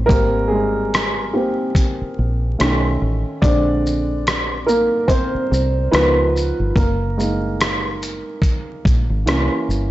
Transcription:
Already playing: upright piano G3 G#3 C4 D#4 C5
0.06 fingered electric bass G#1, upright piano G3 A#3 C4 A#4, kick
0.10 closed hi-hat
0.48 upright piano G#3 G#4
0.94 cross-stick, closed hi-hat
1.33 upright piano A#3 C4 G4
1.75 kick, closed hi-hat
2.01 muted fingered electric bass stroke
2.19 fingered electric bass A#1
2.58 fingered electric bass B1, upright piano D#3 A3 C#4, cross-stick, closed hi-hat
3.02 fingered electric bass A1
3.42 fingered electric bass A#1, upright piano D3 G#3 C4 D4 D5, kick, closed hi-hat
3.87 shaker
4.27 cross-stick, closed hi-hat
4.66 upright piano A#3 A#4, shaker
5.08 upright piano C4 C5, kick, closed hi-hat
5.35 muted fingered electric bass stroke
5.52 fingered electric bass C2, shaker
5.92 fingered electric bass C#2, upright piano F3 B3 D#4 A#4 B4, cross-stick, closed hi-hat
6.37 shaker
6.60 fingered electric bass G1
6.75 fingered electric bass F#1, upright piano A#3 A#4, kick, closed hi-hat
7.17 upright piano G#3 A#3 D#4, shaker
7.61 cross-stick, closed hi-hat
8.03 closed hi-hat, shaker
8.42 kick, closed hi-hat
8.85 fingered electric bass A#1, kick, closed hi-hat, shaker
9.10 fingered electric bass G#1
9.26 fingered electric bass C2, upright piano E3 A#3 C#4, cross-stick, closed hi-hat
9.69 fingered electric bass G1, shaker

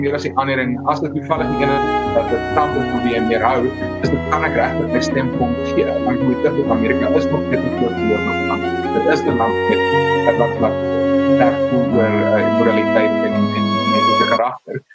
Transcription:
Already playing: grand piano F#2
0.14 grand piano F#4
0.39 grand piano C#4
0.63 grand piano C#3
0.89 grand piano C#4
1.14 grand piano C#3
1.36 grand piano B1, cello G#4, violin G#5
1.60 grand piano F#4
1.83 grand piano D#4
2.06 grand piano F#2
2.27 grand piano D#4, cello F#4, violin F#5
2.51 grand piano F#2
2.72 grand piano B1
2.94 grand piano F#4
3.17 grand piano D#4
3.38 grand piano F#2
3.58 grand piano D#4, cello D#4, violin D#5
3.82 grand piano F#2
4.02 grand piano E2, cello E4, violin E5
4.26 grand piano G#4
4.48 grand piano C#4
4.70 grand piano E3
4.89 grand piano C#4, cello D#4, violin D#5
5.11 grand piano E3, cello B3, violin B4
5.32 grand piano E2, cello C#4, violin C#5
5.57 grand piano G#4
5.78 grand piano C#4
6.00 grand piano E3
6.21 cello B3, grand piano C#4, violin B4
6.44 grand piano E3
6.65 grand piano F2, cello C#4, violin C#5
6.88 grand piano G#4
7.09 grand piano C#4
7.30 grand piano F3
7.52 grand piano C#4, cello D#4, violin D#5
7.73 grand piano F3, cello F#4, violin F#5
7.96 grand piano F2, cello F4, violin F5
8.18 grand piano G#4
8.40 grand piano C#4
8.62 grand piano F3, cello F#4, violin F#5
8.83 grand piano C#4, cello G#4, violin G#5
9.05 grand piano F3
9.26 grand piano F#2, cello A#4, violin A#5
9.49 grand piano F#4
9.71 grand piano C#4
9.92 grand piano C#3
10.15 grand piano C#4
10.37 grand piano C#3
10.58 grand piano F#2, cello C#4, violin C#5
10.82 grand piano F#4
11.04 grand piano C#4
11.27 grand piano C#3
11.48 grand piano C#4
11.71 grand piano C#3
11.91 grand piano G#2, cello E4, violin E5
12.15 grand piano E4
12.39 grand piano B3
12.62 grand piano G#3
12.86 grand piano B3
13.10 grand piano G#3
13.32 grand piano G#2, cello C#5, violin C#6
13.56 grand piano E4
13.78 grand piano B3
14.01 grand piano G#3
14.22 grand piano B3

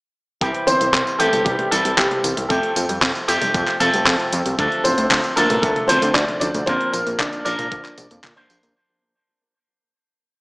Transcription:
0.41 analog synth bass C2, synth arpeggio sound C3, clean electric guitar E3 G3 C4 G4, kick, closed hi-hat, tambourine
0.54 closed hi-hat
0.67 analog synth bass G1, synth arpeggio sound E3, grand piano C4 C5, closed hi-hat, tambourine
0.81 analog synth bass C2, synth arpeggio sound G3, closed hi-hat, tambourine
0.94 analog synth bass C2, synth arpeggio sound C3, kick, clap, closed hi-hat, tambourine
1.07 closed hi-hat, tambourine
1.18 analog synth bass C2, synth arpeggio sound E3, clean electric guitar E3 G3 C4 G4, grand piano A3 A4, closed hi-hat, tambourine
1.33 analog synth bass G1, synth arpeggio sound G3, closed hi-hat, high tom, tambourine
1.45 analog synth bass C2, synth arpeggio sound C3, grand piano G3 G4, kick, closed hi-hat, tambourine
1.59 closed hi-hat, high tom
1.71 analog synth bass C2, synth arpeggio sound E3, clean electric guitar E3 G3 C4 A4, closed hi-hat, tambourine
1.85 analog synth bass C2, synth arpeggio sound G3, closed hi-hat, tambourine
1.97 analog synth bass C2, synth arpeggio sound C3, grand piano G3 G4, kick, clap, closed hi-hat, tambourine
2.11 closed hi-hat, high tom
2.24 analog synth bass C2, synth arpeggio sound E3, closed hi-hat, tambourine
2.37 analog synth bass C2, synth arpeggio sound G3, closed hi-hat, high tom, tambourine
2.49 analog synth bass F2, synth arpeggio sound C3, clean electric guitar F3 A3 C4 G4, grand piano A3 A4, kick, closed hi-hat, tambourine
2.63 closed hi-hat
2.76 analog synth bass F2, synth arpeggio sound F3, closed hi-hat, tambourine
2.89 analog synth bass F2, synth arpeggio sound G3, closed hi-hat, tambourine
3.02 analog synth bass F2, synth arpeggio sound C3, kick, clap, closed hi-hat, tambourine
3.15 closed hi-hat, tambourine
3.28 analog synth bass F2, synth arpeggio sound F3, clean electric guitar F3 A3 C4 G4, closed hi-hat, tambourine
3.42 analog synth bass F1, synth arpeggio sound G3, closed hi-hat, high tom, tambourine
3.54 analog synth bass F2, synth arpeggio sound C3, kick, closed hi-hat, tambourine
3.67 clap, closed hi-hat
3.80 analog synth bass F2, synth arpeggio sound F3, clean electric guitar F3 A3 C4 A4, closed hi-hat, high tom, tambourine
3.94 analog synth bass F1, synth arpeggio sound G3, closed hi-hat, tambourine
4.06 analog synth bass F2, synth arpeggio sound C3, kick, clap, closed hi-hat, high tom, tambourine
4.20 closed hi-hat
4.33 analog synth bass F2, synth arpeggio sound F3, closed hi-hat, tambourine
4.46 analog synth bass C2, synth arpeggio sound G3, closed hi-hat, tambourine
4.58 analog synth bass D2, synth arpeggio sound D3, clean electric guitar F3 A3 D4 A4, kick, closed hi-hat, tambourine
4.72 closed hi-hat
4.84 analog synth bass D1, synth arpeggio sound F3, grand piano C4 C5, closed hi-hat, tambourine
4.98 analog synth bass D2, synth arpeggio sound A3, closed hi-hat, tambourine
5.11 analog synth bass D2, synth arpeggio sound D3, kick, clap, closed hi-hat, tambourine
5.24 closed hi-hat, tambourine
5.36 analog synth bass D2, synth arpeggio sound F3, clean electric guitar F3 A3 D4 A4, grand piano A#3 A#4, closed hi-hat, tambourine
5.50 analog synth bass A1, synth arpeggio sound A3, closed hi-hat, high tom, tambourine
5.62 analog synth bass D2, synth arpeggio sound D3, grand piano A3 A4, kick, closed hi-hat, tambourine
5.76 closed hi-hat, high tom
5.88 analog synth bass D2, synth arpeggio sound F3, clean electric guitar F3 A3 D4 C5, grand piano C4 C5, closed hi-hat, tambourine
6.02 analog synth bass D2, synth arpeggio sound A3, closed hi-hat, tambourine
6.14 analog synth bass D2, synth arpeggio sound D3, grand piano D4 D5, kick, clap, closed hi-hat, tambourine
6.28 closed hi-hat, high tom
6.40 analog synth bass D2, synth arpeggio sound F3, grand piano D4 D5, closed hi-hat, tambourine
6.54 analog synth bass D2, synth arpeggio sound A3, closed hi-hat, high tom, tambourine
6.66 analog synth bass A#1, clean electric guitar A#2 F3 A#3 D4 A#4, synth arpeggio sound D3, grand piano C4 C5, kick, closed hi-hat, tambourine
6.81 closed hi-hat
6.92 analog synth bass A#1, synth arpeggio sound F3, grand piano A#3 A#4, closed hi-hat, tambourine
7.07 analog synth bass A#1, synth arpeggio sound A#3, closed hi-hat, tambourine
7.18 analog synth bass A#1, synth arpeggio sound D3, grand piano D4 D5, kick, clap, closed hi-hat, tambourine
7.33 closed hi-hat, tambourine
7.45 analog synth bass A#1, clean electric guitar A#2 F3 A#3 D4 A#4, synth arpeggio sound F3, grand piano D4 D5, closed hi-hat, tambourine
7.59 analog synth bass A#2, synth arpeggio sound A#3, closed hi-hat, high tom, tambourine
7.72 analog synth bass A#1, synth arpeggio sound D3, kick, closed hi-hat, tambourine
7.85 clap, closed hi-hat, tambourine
7.98 analog synth bass A#1, synth arpeggio sound F3, closed hi-hat, high tom, tambourine
8.11 analog synth bass F2, synth arpeggio sound A#3, closed hi-hat, tambourine
8.24 analog synth bass A#2, synth arpeggio sound D3, kick, clap, closed hi-hat, high tom, tambourine
8.36 clean electric guitar A#2 F3 A#3 D4 C5, closed hi-hat
8.50 analog synth bass A#1, synth arpeggio sound F3, closed hi-hat, tambourine
8.63 analog synth bass A#1, synth arpeggio sound A#3, closed hi-hat, tambourine

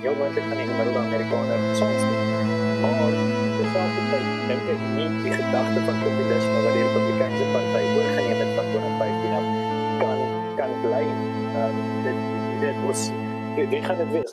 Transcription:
0.03 cello A2, viola C3, violin E4 E5
0.23 viola E3
0.45 viola A3
0.67 viola C4
0.89 viola A3
1.10 viola E3
1.30 viola C3, violin C5
1.51 viola E3
1.71 viola A3
1.91 viola C4
2.11 viola A3
2.31 viola E3
2.49 viola E3, violin B4
2.70 viola G#3
2.88 viola B3
3.09 viola D4
3.28 viola B3
3.46 viola G#3
3.64 viola E3, violin G#4
3.85 viola G#3
4.04 viola B3
4.22 viola D4
4.41 viola B3
4.60 viola G#3
4.78 cello A2, viola C3, violin E4 E5
4.99 viola E3
5.19 viola A3
5.40 viola C4
5.61 viola A3
5.82 viola E3
6.02 viola C3, violin C5
6.23 viola E3
6.43 viola A3
6.66 viola C4
6.88 viola A3
7.11 viola E3
7.32 viola D3, violin B4 F5
7.57 viola F3
7.81 viola A3
8.05 viola D4
8.30 viola A3
8.56 viola F3
8.81 viola D3, violin A4
9.10 viola F3
9.40 viola A3
9.70 viola D4
10.00 viola A3
10.32 viola F3
10.60 cello A2, viola C4, violin A4 E5

